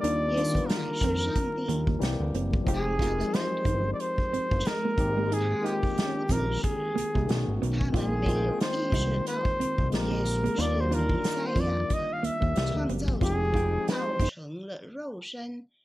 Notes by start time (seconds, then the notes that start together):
0.01 D#2 D#3 G3 A#3 D4 D5, closed hi-hat
0.05 F4
0.35 D#3 G3 A#3 D4, closed hi-hat
0.39 F4
0.55 kick, closed hi-hat
0.66 A#4, closed hi-hat
0.70 snare
1.01 F2 C4, kick, closed hi-hat
1.35 muted hollow-body jazz guitar stroke, kick, closed hi-hat
1.68 D#2 A#3, closed hi-hat
1.87 A#3, kick
1.99 C2 E3 G3 A#3 C4, closed hi-hat
2.03 G4, snare
2.20 D2
2.34 F#1 C4, closed hi-hat
2.53 kick
2.64 F1 F3 G#3 C4 D#4, kick, closed hi-hat
2.68 F4 G4 G#4
2.99 F3 G#3 C4 D#4 F4, kick, closed hi-hat
3.03 A#4
3.21 closed hi-hat
3.34 C5, snare, closed hi-hat
3.65 G1 D#4, kick, closed hi-hat
3.94 D5
4.00 C5, closed hi-hat
4.18 kick
4.33 G1 C4, closed hi-hat
4.51 G1, kick
4.65 A#4, snare, closed hi-hat
4.85 A#3
4.96 G#1 D#3 G#3 A#3 C4, muted hollow-body jazz guitar stroke, kick, closed hi-hat
5.00 G4
5.18 A#3
5.32 D#4 G#4, closed hi-hat
5.62 D#3 G#3 A#3 C4 D#4 G4, closed hi-hat
5.67 F4
5.73 G4
5.83 kick
5.98 snare, closed hi-hat
6.29 A#1 C4 A#4, kick, closed hi-hat
6.63 G#4, muted hollow-body jazz guitar stroke, kick, closed hi-hat
6.95 C2 A#3, closed hi-hat
7.15 C2 A#3, kick
7.26 B1 D#3 A3 B3 C#4, closed hi-hat
7.30 F#4, snare
7.48 G#1
7.62 B1 B3, closed hi-hat
7.81 kick
7.92 A#1 D#3 G#3 A#3 C4 F4 G#4, kick, closed hi-hat
7.96 F4
8.25 D#3 G#3 A#3 C4 F4, kick, closed hi-hat
8.36 G5
8.60 C5, snare, closed hi-hat
8.92 C2 D#4, kick, closed hi-hat
9.27 C5, closed hi-hat
9.45 kick
9.60 C2 C4, closed hi-hat
9.78 C2, kick
9.90 A#1 D3 G#3 A#3 C4, closed hi-hat
9.94 G4 A#4, snare
10.11 A#3
10.25 muted hollow-body jazz guitar stroke, closed hi-hat
10.44 A#3, closed hi-hat
10.56 D#2 D#3 G3 A#3 D4, closed hi-hat
10.60 F4 D5
10.80 C5
10.89 D#3 G3 A#3 D4 F4, closed hi-hat
10.94 A#4
11.09 kick
11.24 snare, closed hi-hat
11.46 C5
11.56 F2 C4, kick, closed hi-hat
11.60 D5
11.90 D#5, muted hollow-body jazz guitar stroke, kick, closed hi-hat
12.13 F5
12.23 D#2 A#3 E5, closed hi-hat
12.40 D#2 A#3, kick
12.54 C2 E3 G3 A#3 C4 G4, snare, closed hi-hat
12.75 D2
12.89 F#1 C4, closed hi-hat
13.08 kick
13.20 F1 F3 G#3 C4 D#4 F4 G4, kick, closed hi-hat
13.25 G#4
13.52 F3 G#3 C4 D#4 F4, kick
13.56 G5, closed hi-hat
13.88 C5, snare, closed hi-hat
14.20 G1 D#4, kick, closed hi-hat